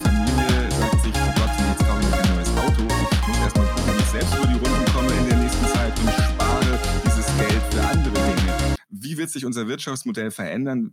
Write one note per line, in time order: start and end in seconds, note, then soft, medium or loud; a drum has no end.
0.00 1.76 D#4 medium
0.05 1.78 C#3 medium
0.05 3.52 C#4 medium
0.05 1.78 F4 medium
0.05 0.27 F5 medium
0.05 0.27 G#5 loud
0.05 kick loud
0.05 closed hi-hat medium
0.16 closed hi-hat soft
0.27 0.41 C#2 loud
0.27 open hi-hat loud
0.38 0.67 F5 medium
0.38 0.67 G#5 loud
0.38 closed hi-hat soft
0.49 kick loud
0.49 snare loud
0.49 closed hi-hat medium
0.60 closed hi-hat soft
0.71 0.85 C#2 medium
0.71 open hi-hat loud
0.82 1.03 C#5 medium
0.82 1.03 A#5 loud
0.93 kick loud
0.93 closed hi-hat medium
1.04 snare soft
1.04 closed hi-hat soft
1.14 1.29 C#2 medium
1.14 1.36 F5 medium
1.14 1.36 G#5 loud
1.14 open hi-hat loud
1.25 closed hi-hat soft
1.36 kick loud
1.36 snare loud
1.36 closed hi-hat medium
1.47 1.69 F5 medium
1.47 1.69 G#5 loud
1.47 closed hi-hat soft
1.58 1.73 C#2 medium
1.58 open hi-hat loud
1.80 3.54 A#3 medium
1.80 7.02 G#4 medium
1.80 2.02 C#5 medium
1.80 2.02 F5 loud
1.80 kick loud
1.80 closed hi-hat medium
1.91 closed hi-hat soft
2.02 2.16 A#1 loud
2.02 open hi-hat loud
2.13 2.42 C#5 medium
2.13 2.42 F5 loud
2.13 closed hi-hat soft
2.24 kick loud
2.24 snare loud
2.24 closed hi-hat medium
2.35 closed hi-hat soft
2.46 2.60 A#1 medium
2.46 open hi-hat loud
2.57 2.78 A#4 medium
2.57 2.78 G5 loud
2.57 closed hi-hat soft
2.68 kick loud
2.68 closed hi-hat medium
2.79 snare soft
2.79 closed hi-hat soft
2.89 3.04 A#1 medium
2.89 3.11 C#5 medium
2.89 3.11 A#5 medium
2.89 open hi-hat loud
3.01 closed hi-hat soft
3.12 kick loud
3.12 snare loud
3.12 closed hi-hat medium
3.23 3.44 G#5 medium
3.23 3.44 C6 loud
3.23 closed hi-hat soft
3.33 3.48 A#1 medium
3.33 open hi-hat loud
3.44 closed hi-hat soft
3.55 7.02 F3 medium
3.55 7.02 C4 medium
3.55 8.76 D#4 medium
3.55 3.77 C5 medium
3.55 3.77 D#5 loud
3.55 kick loud
3.55 closed hi-hat medium
3.66 closed hi-hat soft
3.77 3.91 F1 loud
3.77 open hi-hat loud
3.77 ride medium
3.88 4.17 C5 medium
3.88 4.17 D#5 loud
3.88 closed hi-hat soft
3.99 kick loud
3.99 snare loud
3.99 closed hi-hat medium
4.10 closed hi-hat soft
4.21 4.35 F1 medium
4.21 open hi-hat loud
4.21 ride medium
4.32 4.54 G#4 medium
4.32 4.54 F5 loud
4.32 closed hi-hat soft
4.43 kick loud
4.43 closed hi-hat medium
4.54 snare soft
4.54 closed hi-hat soft
4.65 4.79 F1 medium
4.65 4.86 C5 medium
4.65 4.86 D#5 medium
4.65 open hi-hat loud
4.65 ride medium
4.76 closed hi-hat soft
4.87 kick loud
4.87 snare loud
4.87 closed hi-hat medium
4.98 5.19 C5 medium
4.98 5.19 D#5 loud
4.98 closed hi-hat soft
5.09 5.23 F1 medium
5.09 open hi-hat loud
5.09 ride medium
5.30 5.52 G#4 medium
5.30 5.52 F5 loud
5.30 kick loud
5.30 closed hi-hat medium
5.42 closed hi-hat soft
5.52 5.67 F1 loud
5.52 open hi-hat loud
5.52 ride medium
5.63 5.92 G#4 medium
5.63 5.92 F5 loud
5.63 closed hi-hat soft
5.74 kick loud
5.74 snare loud
5.74 closed hi-hat medium
5.85 closed hi-hat soft
5.96 6.10 F1 medium
5.96 open hi-hat loud
5.96 ride medium
6.07 6.29 D#5 medium
6.07 6.29 G5 loud
6.07 closed hi-hat soft
6.18 kick loud
6.18 closed hi-hat loud
6.29 snare soft
6.29 closed hi-hat soft
6.40 6.54 F1 loud
6.40 6.62 G#4 medium
6.40 6.62 F5 loud
6.40 open hi-hat loud
6.40 ride medium
6.51 closed hi-hat soft
6.62 kick loud
6.62 snare loud
6.62 closed hi-hat loud
6.73 6.95 G#4 medium
6.73 6.95 F5 loud
6.73 closed hi-hat soft
6.84 6.98 F1 medium
6.84 open hi-hat loud
6.84 ride medium
7.06 8.76 C#3 medium
7.06 8.76 C#4 medium
7.06 8.76 F4 medium
7.06 7.27 C#5 medium
7.06 7.27 F5 loud
7.06 kick loud
7.06 closed hi-hat medium
7.17 closed hi-hat soft
7.28 7.42 C#2 loud
7.28 open hi-hat loud
7.28 ride medium
7.39 7.68 C#5 medium
7.39 7.68 F5 loud
7.39 closed hi-hat soft
7.49 kick loud
7.49 snare loud
7.49 closed hi-hat loud
7.60 closed hi-hat soft
7.71 7.86 C#2 medium
7.71 open hi-hat loud
7.71 ride medium
7.82 8.04 F5 medium
7.82 8.04 G#5 loud
7.82 closed hi-hat soft
7.93 kick loud
7.93 closed hi-hat loud
8.04 snare soft
8.04 closed hi-hat soft
8.15 8.29 C#2 medium
8.15 8.37 C#5 medium
8.15 8.37 F5 loud
8.15 open hi-hat loud
8.15 ride medium
8.26 closed hi-hat soft
8.37 kick loud
8.37 snare loud
8.37 closed hi-hat medium
8.48 8.70 C#5 medium
8.48 8.70 F5 medium
8.48 closed hi-hat soft
8.59 8.73 C#2 medium
8.59 open hi-hat loud
8.59 ride medium